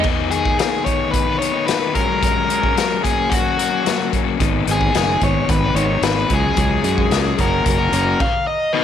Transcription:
0.03 overdriven electric guitar D#3 B3 D#4, kick, crash
0.31 overdriven electric guitar D#3 B3 D#4 G#4, closed hi-hat
0.45 overdriven electric guitar B3 D#4, kick
0.59 overdriven electric guitar D#3 B3 D#4 G#4, snare, closed hi-hat
0.85 overdriven electric guitar D#3 B3 D#4 C#5, kick, closed hi-hat
1.11 overdriven electric guitar B4, kick, closed hi-hat
1.27 overdriven electric guitar B3 D#4
1.39 overdriven electric guitar D#3 B3 D#4 C#5, closed hi-hat
1.53 overdriven electric guitar B3 D#4
1.67 overdriven electric guitar D#3 B3 D#4 B4, snare, closed hi-hat
1.80 overdriven electric guitar B3 D#4
1.94 overdriven electric guitar F#3 G#3 C#4 A#4, kick, closed hi-hat
2.08 overdriven electric guitar G#3 C#4
2.21 overdriven electric guitar F#3 G#3 C#4, kick, closed hi-hat
2.49 overdriven electric guitar F#3 G#3 C#4, closed hi-hat
2.62 overdriven electric guitar G#3 C#4, kick
2.75 overdriven electric guitar F#3 G#3 C#4, snare, closed hi-hat
3.03 overdriven electric guitar F#3 A#3 C#4 G#4, kick, closed hi-hat
3.30 overdriven electric guitar F#4, kick, closed hi-hat
3.43 overdriven electric guitar A#3 C#4
3.58 overdriven electric guitar F#3 A#3 C#4, closed hi-hat
3.71 overdriven electric guitar A#3 C#4
3.84 overdriven electric guitar F#3 A#3 C#4, snare, closed hi-hat
3.97 overdriven electric guitar A#3 C#4
4.11 overdriven electric guitar F#3 A#3 C#4, kick, closed hi-hat
4.24 overdriven electric guitar A#3 C#4
4.38 fingered electric bass G#1, overdriven electric guitar D#3 B3 D#4, kick, closed hi-hat
4.65 fingered electric bass G#1, overdriven electric guitar D#3 B3 D#4, closed hi-hat
4.72 overdriven electric guitar G#4
4.80 overdriven electric guitar B3 D#4, kick
4.93 fingered electric bass F#1, overdriven electric guitar D#3 B3 D#4, snare, closed hi-hat
4.97 overdriven electric guitar G#4
5.20 fingered electric bass G#1, overdriven electric guitar D#3 B3 D#4, kick, closed hi-hat
5.24 overdriven electric guitar C#5
5.49 fingered electric bass G#1, overdriven electric guitar B4, kick, closed hi-hat
5.61 overdriven electric guitar B3 D#4
5.74 fingered electric bass G#1, overdriven electric guitar D#3 B3 C#5, closed hi-hat
5.78 overdriven electric guitar D#4
5.88 overdriven electric guitar B3 D#4
6.01 fingered electric bass G#1, overdriven electric guitar D#3 B3 D#4 B4, snare, closed hi-hat
6.15 overdriven electric guitar B3 D#4
6.28 fingered electric bass C#2, overdriven electric guitar F#3 G#3 C#4, kick, closed hi-hat
6.34 overdriven electric guitar G#4
6.43 overdriven electric guitar G#3 C#4
6.55 fingered electric bass C#2, overdriven electric guitar F#3 G#3 C#4, kick, closed hi-hat
6.83 fingered electric bass F#2, overdriven electric guitar F#3 G#3 C#4, closed hi-hat
6.97 overdriven electric guitar G#3 C#4, kick
7.10 fingered electric bass C#2, overdriven electric guitar F#3 G#3 C#4, snare, closed hi-hat
7.38 fingered electric bass F#1, overdriven electric guitar A#3 C#4 F#4 A#4, kick, closed hi-hat
7.65 fingered electric bass F#1, overdriven electric guitar A#4, kick, closed hi-hat
7.78 overdriven electric guitar C#4 F#4
7.92 fingered electric bass F#1, overdriven electric guitar A#3 C#4 F#4, closed hi-hat
8.06 overdriven electric guitar C#4 F#4
8.20 overdriven electric guitar F5, kick, crash
8.47 overdriven electric guitar D#5
8.73 overdriven electric guitar D#3 B3 D#4 B4

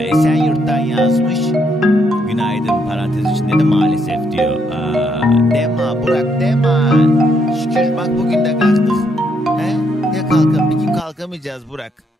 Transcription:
Already playing: ambient pad C#3 A#3 F5, marimba A#4 C5
0.12 marimba D#3 D#4, ambient pad D#3 F#4
0.40 marimba F#5
0.69 marimba F5
0.98 marimba C5 F#5
1.54 marimba D#5
1.82 ambient pad C3 G#3 D#4, marimba G#3 F#4
2.11 marimba C6
2.40 marimba A#5
2.68 marimba F5 C6
3.25 marimba F#5
3.52 marimba D#3 D#4, ambient pad D#3 A#3 F#4
3.81 marimba F#5
4.10 marimba F5
4.38 marimba C5 F#5
4.94 marimba D#5
5.22 marimba A#2 A#3, ambient pad C#3 F5
5.51 marimba D#5
5.79 marimba C5
6.07 marimba F#4 C5
6.64 marimba A#4
6.91 marimba D#3 D#4, ambient pad D#3 F#4
7.20 marimba F#5
7.48 marimba F5
7.75 marimba C5 F#5
8.33 marimba D#5
8.61 ambient pad C3 G#3 D#4, marimba G#3 F#4
8.90 marimba C6
9.18 marimba A#5
9.46 marimba F5 C6
10.03 marimba F#5
10.30 ambient pad D#3 A#3 F#4, marimba D#3 D#4
10.59 marimba F#5
10.88 marimba F5

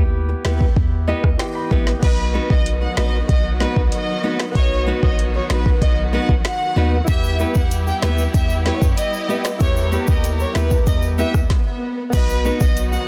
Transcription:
Already playing: 808-style bass D#2, grand piano B3 E4 G4
0.29 muted nylon-string guitar stroke
0.44 808-style bass D#2, nylon-string guitar B3 E4 G4 B4, finger snap, snare
0.61 kick
0.76 808-style bass E2, kick
1.07 nylon-string guitar B3 E4 G4 B4, grand piano D#5
1.24 808-style bass D#2, kick, cross-stick
1.38 grand piano E3 B3 G4 G5, finger snap, snare
1.55 grand piano B5
1.71 808-style bass A#1, nylon-string guitar B3 E4 G4 B4, kick
1.87 snare
1.99 808-style bass B1, string section D#3 F#3 B3 F#4, grand piano B3 F#4, violin section B4, kick, closed hi-hat, crash
2.06 grand piano D#5
2.34 nylon-string guitar B3 D#4 F#4 B4
2.50 808-style bass B1, violin section D#5, kick
2.66 closed hi-hat
2.81 violin section F#5, muted nylon-string guitar stroke
2.97 808-style bass A#1, nylon-string guitar B3 D#4 F#4 B4, violin section D#5, finger snap, snare
3.29 808-style bass B1, violin section D#5, kick, closed hi-hat
3.60 nylon-string guitar B3 D#4 F#4 B4, violin section B4, snare
3.76 808-style bass C#2, kick
3.92 violin section D#5, closed hi-hat
4.23 nylon-string guitar B3 D#4 F#4 B4
4.40 finger snap, snare
4.52 808-style bass B1, grand piano B3 F#4, violin section C#5, kick, closed hi-hat
4.59 grand piano D#5
4.86 nylon-string guitar B3 D#4 F#4 B4
5.03 808-style bass A#1, violin section D#5, kick
5.19 closed hi-hat
5.34 violin section C#5, muted nylon-string guitar stroke
5.50 808-style bass A#1, nylon-string guitar B3 D#4 F#4 B4, violin section B4, finger snap, snare
5.66 kick
5.81 808-style bass B1, violin section D#5, kick, closed hi-hat
6.13 nylon-string guitar B3 D#4 F#4 B4, violin section F#5
6.29 808-style bass A#1, kick
6.44 violin section F#5, finger snap, snare, closed hi-hat
6.76 808-style bass D#2, nylon-string guitar B3 D#4 F#4 B4
7.04 808-style bass E2, string section G3 B3 E4 G4, grand piano B3 E4, violin section E5, kick, closed hi-hat, shaker
7.11 grand piano G4
7.24 shaker
7.39 nylon-string guitar B3 E4 G4 B4, shaker
7.55 808-style bass E2, violin section F#5, kick, shaker
7.71 closed hi-hat, shaker
7.87 violin section G5, muted nylon-string guitar stroke, shaker
8.02 808-style bass D#2, nylon-string guitar B3 E4 G4 B4, violin section E5, finger snap, snare, shaker
8.18 shaker
8.34 808-style bass E2, violin section E5, kick, closed hi-hat, shaker
8.50 shaker
8.65 nylon-string guitar B3 E4 G4 B4, violin section C#5, snare
8.82 808-style bass F#2, kick, shaker
8.97 violin section D#5, closed hi-hat, shaker
9.14 shaker
9.28 nylon-string guitar B3 E4 G4 B4, shaker
9.45 finger snap, snare, shaker
9.59 808-style bass E2, grand piano B3 E4 G4, string section A#4, violin section C#5, kick, closed hi-hat, swell, shaker
9.76 shaker
9.92 nylon-string guitar B3 E4 G4 B4, shaker
10.07 808-style bass D#2, violin section D#5, kick, shaker
10.24 closed hi-hat, shaker
10.39 violin section C#5, muted nylon-string guitar stroke, shaker
10.53 808-style bass D#2, nylon-string guitar B3 E4 G4 B4, grand piano B3 E4 G4, violin section B4, finger snap, snare, shaker
10.71 kick, shaker
10.87 808-style bass E2, violin section D#5, kick, closed hi-hat, shaker
11.02 shaker
11.18 nylon-string guitar B3 E4 G4 B4, violin section E5, shaker
11.34 808-style bass D#2, kick, cross-stick, shaker
11.50 kick, snare
12.10 808-style bass B1, string section D#3 F#3 B3 F#4, grand piano B3 F#4, violin section B4, kick, closed hi-hat, crash, shaker
12.17 grand piano D#5
12.29 shaker
12.45 nylon-string guitar B3 D#4 F#4 B4, shaker
12.60 808-style bass B1, violin section D#5, kick, shaker
12.77 closed hi-hat, shaker
12.92 violin section F#5, muted nylon-string guitar stroke, shaker

